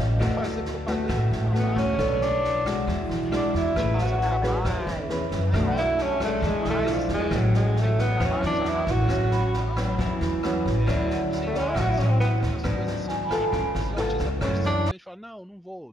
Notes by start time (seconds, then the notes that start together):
Already playing: A2 D#5 F5
0.00 A1
0.19 D2 D3 A3 B3 F#4, kick, cross-stick, snare
0.43 snare
0.65 snare
0.87 A3 B3 F#4, kick, snare
1.08 A1 A2, kick, cross-stick, snare
1.31 A1, snare
1.53 A3 B3 F#4, snare
1.59 B3
1.76 D2 C#4, kick, snare
1.99 B1 B3 D4 A4 C#5, kick, cross-stick, snare
2.21 D4, snare
2.44 snare
2.65 G#3 D4 F#4, kick, cross-stick, snare
2.87 E2 E3, kick, snare
3.09 B1, snare
3.31 G#3 D4 F#4, cross-stick, snare
3.36 D4
3.54 E2 E4, kick, snare
3.76 A1 A3 C#4 G#4 B4, kick, cross-stick, snare
3.98 F#4, snare
4.21 snare
4.42 C#4 G#4 B4, kick, snare
4.65 E2 E3, kick, cross-stick, snare
4.87 E2 E5, snare
5.09 C#4 G#4 B4, snare
5.31 F#2, kick, snare
5.54 B1 B2 A3 D4 F#4, kick, cross-stick, snare
5.76 E4, snare
5.97 A5, snare
6.02 C#4
6.20 G#3 A3 D4, kick, cross-stick, snare
6.42 E2 E3, kick, snare
6.47 G#3
6.65 B1, snare
6.70 A3
6.86 G#3 D4 F4, cross-stick, snare
6.94 F3
7.09 E2, kick, snare
7.14 G#3
7.31 A1 A2 F#3 B3 C#4, kick, cross-stick, snare
7.37 F#3
7.54 G#3, snare
7.76 snare
7.81 A3
7.98 B3, kick, snare
8.20 E2 E3 F#3 B3 C#4, kick, cross-stick, snare
8.26 C#4
8.43 E2 D4, snare
8.65 snare
8.69 E4
8.87 A1, kick, snare
8.91 F#4
9.09 A1 A2 F#3 B3 C#4, kick, cross-stick, snare
9.31 B5, snare
9.53 snare
9.76 F#3 B3 C#4, kick, cross-stick, snare
9.99 E2 E3, kick, snare
10.21 E2, snare
10.43 F#3 B3 C#4, cross-stick, snare
10.65 A1, kick, snare
10.86 D2 D3 F#3 C#4 E4, kick, cross-stick, snare
11.10 F#5, snare
11.32 snare
11.47 A3
11.54 C#4, kick, snare
11.69 E4
11.74 A1 A2 F#3 C#4 E4, kick, cross-stick, snare
11.79 F#4
11.90 E4
11.98 A1 C#4, snare
12.10 C4
12.20 B3, snare
12.42 D2, kick, snare
12.64 G#1 G#2 F#3 B3 D4, kick, cross-stick, snare
12.87 snare
13.08 G#5, snare
13.25 B5
13.30 B3 F4 A4, kick, cross-stick, snare
13.52 C#2 C#3, kick, snare
13.75 G#1, snare
13.97 B3 F4 A4, cross-stick, snare
14.19 C#2, kick, snare
14.41 F#2 E3 A3 C#4, kick, cross-stick, snare
14.64 D4, snare
14.85 snare